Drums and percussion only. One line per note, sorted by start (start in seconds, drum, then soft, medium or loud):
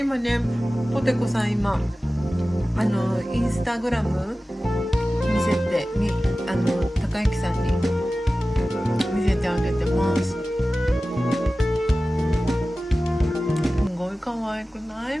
4.93 kick loud
4.93 crash medium
5.22 hi-hat pedal medium
5.22 ride medium
5.38 snare soft
5.51 snare medium
5.51 ride medium
5.80 hi-hat pedal medium
5.80 ride medium
6.09 ride medium
6.24 kick medium
6.24 snare soft
6.38 snare soft
6.38 hi-hat pedal medium
6.38 ride medium
6.67 snare loud
6.67 ride medium
6.82 kick medium
6.96 kick medium
6.96 hi-hat pedal medium
6.96 ride medium
7.11 ride medium
7.25 kick loud
7.25 ride medium
7.54 hi-hat pedal medium
7.54 ride medium
7.69 kick medium
7.69 ride medium
7.82 snare loud
7.82 ride medium
8.12 hi-hat pedal medium
8.12 ride medium
8.27 kick medium
8.27 snare soft
8.27 ride medium
8.41 ride medium
8.56 kick medium
8.56 snare soft
8.70 hi-hat pedal medium
8.70 ride medium
8.86 ride medium
8.99 snare loud
8.99 ride medium
9.28 kick loud
9.28 hi-hat pedal medium
9.28 ride medium
9.44 ride medium
9.58 ride medium
9.86 hi-hat pedal medium
9.86 ride medium
10.02 snare soft
10.15 snare loud
10.15 ride medium
10.44 hi-hat pedal medium
10.44 ride medium
10.61 snare soft
10.74 ride medium
10.88 kick medium
11.03 hi-hat pedal medium
11.03 ride medium
11.31 snare loud
11.31 ride medium
11.46 kick medium
11.60 kick medium
11.60 hi-hat pedal medium
11.60 ride medium
11.76 ride medium
11.89 kick medium
11.89 ride medium
12.19 hi-hat pedal medium
12.19 ride medium
12.33 kick medium
12.33 snare soft
12.33 ride medium
12.47 snare loud
12.47 ride medium
12.77 hi-hat pedal medium
12.77 ride medium
12.91 kick medium
12.91 snare soft
12.91 ride medium
13.06 ride medium
13.20 kick medium
13.20 snare soft
13.35 hi-hat pedal medium
13.35 ride soft
13.50 ride medium
13.64 snare loud
13.64 ride medium
13.78 kick medium